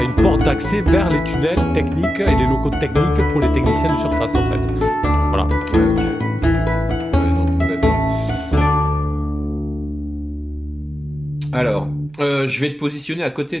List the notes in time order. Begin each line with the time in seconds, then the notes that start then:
Already playing: D4 F#4 A4 B4
0.05 djembe slap
0.17 A1 A2, djembe bass
0.28 djembe slap
0.39 F#5, djembe tone
0.52 djembe slap
0.64 A1 B4
0.76 djembe slap
0.86 A1 E3, djembe slap, djembe tone, djembe bass
0.97 djembe slap
1.10 B4
1.22 djembe slap
1.33 F#5, djembe tone
1.44 djembe slap
1.56 E2 C#4, djembe bass
1.68 djembe slap
1.79 djembe tone
1.92 djembe slap
2.03 E5
2.26 A1 A3, djembe tone, djembe bass
2.60 djembe slap
2.72 F#5, djembe tone
2.84 djembe slap
2.95 D2 D3, djembe bass
3.07 djembe slap
3.18 B4, djembe tone
3.30 djembe slap
3.42 D2 E4
3.53 djembe slap
3.64 D2 A3, djembe slap, djembe tone, djembe bass
3.76 djembe slap
3.89 E4
3.99 djembe slap
4.11 B4, djembe tone
4.22 djembe slap
4.34 A1 F#4, djembe bass
4.47 djembe slap
4.57 djembe tone
4.69 djembe slap
4.81 A4
5.03 D2 D4, djembe tone, djembe bass
5.14 djembe slap
5.38 djembe slap
5.49 B4, djembe tone
5.61 djembe slap
5.73 A1 A2, djembe bass
5.96 F#5, djembe tone
6.07 djembe slap
6.19 A1 B4, djembe slap
6.42 A1 E3, djembe tone, djembe bass
6.54 djembe slap
6.67 B4
6.89 F#5, djembe tone
7.00 djembe slap
7.13 E2 C#4, djembe bass
7.36 djembe tone
7.47 djembe slap
7.60 E5
7.83 A1 A3, djembe slap, djembe tone, djembe bass
7.94 djembe slap
8.28 F#5, djembe tone
8.40 djembe slap
8.52 D2 D3, djembe bass
8.57 D4 D5